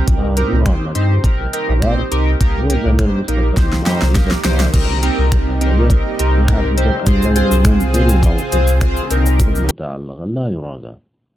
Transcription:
Already playing: C4 D#4 G4 A#4
0.08 C2, kick, closed hi-hat
0.37 C4 D#4 G4 A#4, closed hi-hat
0.52 C2
0.66 C4 D#4 G4 C5, finger snap, kick, closed hi-hat
0.95 G2 C4 D#4 G4 C5, closed hi-hat
1.24 A#1 C4 D#4 G4 A#4, kick, closed hi-hat
1.53 C4 D#4 G4 A#4, closed hi-hat
1.69 A#1
1.82 C4 D#4 G4 C5, finger snap, kick, closed hi-hat
2.11 C2 C4 D#4 G4 A#4, closed hi-hat
2.40 C2 A#3 D#4 G4 A#4, kick, closed hi-hat
2.70 A#3 D#4 G4 A#4, closed hi-hat
2.85 C2
2.99 A#3 D#4 G4 C5, finger snap, kick, closed hi-hat
3.28 A#1 A#3 D#4 G4 A#4, closed hi-hat
3.57 C2 A#3 D#4 G4 C5, kick, snare, closed hi-hat
3.73 snare
3.86 A#3 D#4 G4 C5, snare, closed hi-hat
4.02 C2, snare
4.15 A#3 D#4 G4 A#4, kick, snare, closed hi-hat
4.31 snare
4.44 C2 A#3 D#4 G4 C5, snare, closed hi-hat
4.60 snare
4.73 C2 C3 G3 A#3 C4 D#4 G4 A#4, kick, closed hi-hat, crash
5.03 C4 D#4 G4 A#4, closed hi-hat
5.18 C2
5.32 C4 D#4 G4 A#4, finger snap, kick, closed hi-hat
5.61 C4 D#4 G4 A#4, closed hi-hat
5.90 C4 D#4 G4 A#4, kick, closed hi-hat
6.19 C2 C4 D#4 G4 A#4, closed hi-hat
6.48 C4 D#4 G4 A#4, finger snap, kick, closed hi-hat
6.77 C4 D#4 G4 C5, closed hi-hat
7.06 C2 C4 F4 G#4 C5, kick, closed hi-hat, shaker
7.22 shaker
7.36 C4 F4 G#4 C5, closed hi-hat, shaker
7.51 C2, shaker
7.65 C4 F4 G#4 C5, finger snap, kick, closed hi-hat, shaker
7.80 shaker
7.94 C4 F4 G#4 C5, closed hi-hat, shaker
8.09 shaker
8.23 C4 F4 G#4 C5, kick, closed hi-hat, shaker
8.38 shaker
8.52 C2 C4 F4 G#4 C5, closed hi-hat, shaker
8.67 shaker
8.81 C4 F4 G#4 C5, finger snap, kick, closed hi-hat, shaker
8.97 shaker
9.10 C2 G3 A#3 C4 D#4 G4 A#4, closed hi-hat, shaker
9.26 shaker
9.40 kick, closed hi-hat, shaker
9.55 shaker

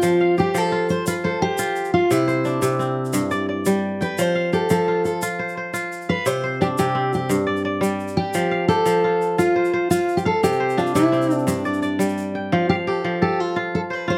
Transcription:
Already playing: C4 F4 D5 G5
0.02 F3, shaker
0.21 F5
0.38 G4, shaker
0.54 F3 A4, shaker
0.72 F4
0.89 C5, shaker
1.07 F4 B4, shaker
1.24 A4 C5
1.42 G4 C5
1.58 F4, shaker
1.76 shaker
1.85 shaker
1.94 F4 F5
2.11 C3 E4, shaker
2.28 C5, shaker
2.45 D4, shaker
2.62 C3, shaker
2.79 C4, shaker
3.05 shaker
3.13 G2, shaker
3.31 D5, shaker
3.49 D5
3.66 G3, shaker
4.01 B4 G5, shaker
4.18 F3 C5, shaker
4.35 F5
4.53 G4 A4, shaker
4.70 F3 A4, shaker
4.88 F4
5.05 A4, shaker
5.22 F4, shaker
5.39 C5
5.49 shaker
5.57 C5
5.74 F4, shaker
5.92 shaker
6.01 shaker
6.09 B4 F5
6.26 C3 C5, shaker
6.44 C5
6.61 D4 G4, shaker
6.78 C3 G4, shaker
6.95 C4
7.13 G4, shaker
7.29 G2, shaker
7.47 D5
7.56 shaker
7.65 D5
7.81 G3, shaker
8.00 shaker
8.08 shaker
8.17 G4 G5
8.34 F3, shaker
8.51 F5
8.68 G4 A4, shaker
8.86 F3, shaker
9.04 F4
9.22 shaker
9.38 F4, shaker
9.56 C5
9.65 shaker
9.73 C5
9.91 F4, shaker
10.09 shaker
10.17 G4, shaker
10.25 A4 F5
10.43 C3 G4, shaker
10.52 shaker
10.60 C5
10.70 shaker
10.78 D4 F4, shaker
10.87 shaker
10.95 C3 E4, shaker
11.12 C4, shaker
11.22 shaker
11.31 shaker
11.39 shaker
11.47 G2 D4, shaker
11.65 D5, shaker
11.74 shaker
11.82 D5, shaker
11.99 G3, shaker
12.18 shaker
12.35 G5
12.52 F3 F4
12.69 G4 F5
12.87 G4 A4
13.04 F3
13.22 G4 A4
13.40 F4
13.56 F4
13.75 A4
13.90 B4 C5
14.08 F4 C5

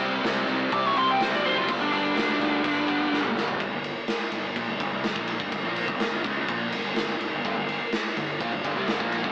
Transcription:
0.00 C2 C3 G3 C4, crash
0.24 C2 C3 G3 C4, snare, crash
0.48 C2 C3 G3 C4, crash
0.71 C2 C3 G3 C4 D6, kick, crash
0.86 C#6
0.96 C2 C3 G3 C4 C6, crash
1.11 G5
1.20 F#1 C3 G3 C4 C5, snare, crash
1.34 D5, snare
1.43 C3 G3 C4 C5, crash
1.58 F4
1.68 G1 G2 D3 G3, kick, crash
1.81 D4
1.91 G2 D3 G3 D4, crash
2.15 D2 G2 D3 G3, snare, crash
2.38 D2 G2 D3 G3, crash
2.64 G1 G2 D3 G3, kick, crash
2.88 G2 D3 G3, kick, crash
3.11 G1 G2 D3 G3, snare
3.25 mid tom
3.35 G1 G2 D3 G3, snare
3.48 floor tom
3.60 G1 G2 D3, kick, ride
3.71 G1 G2 D3
3.84 ride
4.08 snare, ride
4.32 G1 G2 D3, ride
4.56 A#1 A#2 F3, kick, ride
4.68 G1 G2 D3
4.80 G1 G2 D3, kick, ride
4.92 C2 C3 G3
5.04 G1 G2 D3, snare, ride
5.16 A#1 A#2 F3 A#3, kick
5.27 ride
5.40 G1 G2 D3, kick
5.52 G1 G2 D3, kick, ride
5.63 A#1 A#2 F3 A#3
5.76 ride
5.88 G1 G2 D3, kick
5.99 G1 G2 D3, snare, ride
6.24 C#2 C#3 G#3 C#4, kick, ride
6.47 A#1 A#2 F3 A#3, kick, ride
6.71 G1 G2 D3, ride
6.84 G1 G2 D3
6.96 G1 G2 D3, snare, ride
7.20 G1 G2 D3, ride
7.32 G1 G2 D3
7.44 G1 G2 D3, kick, ride
7.56 G1 G2 D3
7.69 ride
7.92 snare, ride
8.17 G1 G2 D3, ride
8.40 A#1 A#2 F3, kick, ride
8.52 G1 G2 D3
8.64 G1 G2 D3, kick, ride
8.75 C2 C3 G3
8.88 G1 G2 D3, snare, ride
9.00 A#1 A#2 F3 A#3, kick
9.12 ride
9.24 G1 G2 D3, kick

